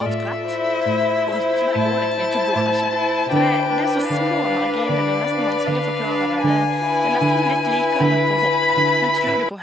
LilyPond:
<<
  \new Staff \with { instrumentName = "Violin" } { \time 4/4 \key a \minor \tempo 4 = 77 e''2 a''2 | g''4 f''4 d''4 f''4 | gis''2 b''2 | }
  \new Staff \with { instrumentName = "Violin" } { \time 4/4 \key a \minor r8 c''4 c''4 c''4 c''8 | b'8 b'4 b'4 b'4 b'8 | r8 b'4 b'4 b'4 b'8 | }
  \new Staff \with { instrumentName = "Viola" } { \time 4/4 \key a \minor r8 e'4 e'4 e'4 e'8 | d'8 d'4 d'4 d'4 d'8 | r8 e'4 e'4 e'4 e'8 | }
  \new Staff \with { instrumentName = "Cello" } { \clef bass \time 4/4 \key a \minor a,4 a,4 a,4 a,4 | d4 d4 d4 d4 | d4 d4 d4 d4 | }
>>